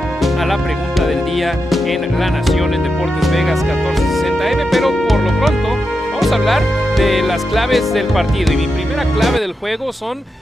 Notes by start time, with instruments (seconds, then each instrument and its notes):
Already playing: felt piano C#3 F3 C4 C#4 G#4, flugelhorn D#4, string section C5 F5 G#5
0.03 floor tom
0.21 fretless electric bass C#2, felt piano F3 C4 C#4 G#4, flugelhorn F4, snare
0.59 floor tom
0.96 felt piano F3 C4 C#4 G#4, kick, floor tom
1.53 floor tom
1.71 felt piano F3 C4 C#4 G#4, snare
2.10 fretless electric bass A#1, flugelhorn D#4
2.28 floor tom
2.47 fretless electric bass D#2, felt piano D#3 F#3 C#4 D#4 A#4, string section A#4 D#5 A#5, kick, floor tom
2.51 flugelhorn D#4
3.06 flugelhorn F#4
3.22 fretless electric bass D#2, felt piano F#3 C#4 D#4 C5, snare
3.60 flugelhorn G#4, floor tom
3.97 felt piano F#3 C#4 D#4 A#4, flugelhorn A#4, kick, floor tom
4.53 floor tom
4.72 felt piano F#3 C#4 D#4 F4, flugelhorn A#4, snare
5.09 fretless electric bass G#1, felt piano G#2 G#3 C4 D#4 A#4, string section D#5 G#5 C6, kick
5.29 floor tom
5.47 flugelhorn G#4, floor tom
5.86 flugelhorn A#4
6.17 flugelhorn C#5
6.22 fretless electric bass G#1, felt piano G#3 C4 D#4 A#4, flugelhorn C5, snare
6.60 floor tom
6.97 felt piano G#3 C4 D#4 F4, kick, floor tom
7.53 floor tom
7.71 felt piano G#3 C4 D#4 C5 D#5, snare
7.91 felt piano F5
8.09 fretless electric bass G#1, felt piano G#5, mid tom
8.29 floor tom
8.46 fretless electric bass C#2, felt piano C#3 C#4 F4 G#4, cello section D#3 D#4, string section G#4 C#5 F5 C#6, kick, floor tom, crash
9.03 fretless electric bass C#2
9.21 felt piano C#4 F4 A#4, flugelhorn G#4, snare, tambourine